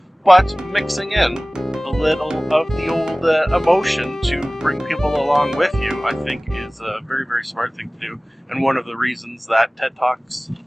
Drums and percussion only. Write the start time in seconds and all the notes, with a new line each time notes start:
0.38 davul low
0.50 davul high
0.59 davul high
0.69 davul high
0.78 davul high
0.98 davul high
1.10 davul high
1.16 davul low
1.28 davul high
1.36 davul high
1.55 davul high
1.74 davul high
1.85 davul high
1.93 davul low
2.05 davul high
2.12 davul high
2.22 davul high
2.31 davul high
2.51 davul high
2.61 davul high
2.69 davul low
2.80 davul high
2.89 davul high
3.01 davul high
3.08 davul high
3.18 davul high
3.38 davul high
3.47 davul low
3.57 davul high
3.64 davul high
3.76 davul high
3.83 davul high
4.04 davul high
4.13 davul high
4.23 davul low
4.33 davul high
4.43 davul high
4.53 davul high
4.61 davul high
4.80 davul high
4.89 davul high
4.99 davul low
5.07 davul high
5.15 davul high
5.26 davul high
5.35 davul high
5.53 davul high
5.64 davul high
5.74 davul low
5.83 davul high
5.91 davul high
6.03 davul high
6.11 davul high
6.21 davul high
6.30 davul high
6.40 davul high
6.48 davul low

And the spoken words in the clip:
but mixing in a little of the old uh, emotion to bring people along with you, I think, is a very, very smart thing to do, and one of the reasons that TED Talks